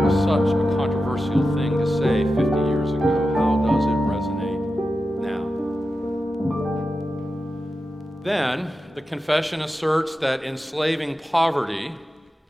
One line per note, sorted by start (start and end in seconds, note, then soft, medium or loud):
0.00 2.00 G1 medium
0.00 2.00 G2 medium
0.00 1.67 A#4 medium
0.00 1.67 G5 medium
0.36 1.00 A#3 soft
0.69 2.01 D4 soft
1.02 1.70 A#3 medium
1.35 2.02 D3 medium
1.71 2.04 A#3 soft
2.04 3.32 D2 soft
2.04 2.36 G4 soft
2.04 2.39 C5 medium
2.37 3.03 D3 soft
2.37 2.53 F#4 soft
2.37 2.53 D5 medium
2.52 2.99 A4 soft
2.52 3.04 F#5 medium
2.70 3.34 D4 soft
3.01 3.35 D3 soft
3.01 3.34 A#4 medium
3.01 3.36 G5 medium
3.35 4.03 D2 soft
3.35 3.67 D5 medium
3.35 3.70 A5 medium
3.67 4.04 D3 soft
3.67 5.99 D5 soft
3.67 5.98 A#5 medium
4.06 6.38 G2 soft
4.41 5.16 A#3 soft
4.78 6.48 G4 soft
5.18 6.01 A#3 soft
5.59 6.50 D4 soft
6.03 6.49 A#3 soft
6.40 10.14 G2 soft
6.45 10.20 D3 soft
6.50 10.25 A#3 soft
6.50 10.25 D6 soft
6.56 10.30 A4 soft
6.61 10.35 D5 soft
6.65 10.40 G5 soft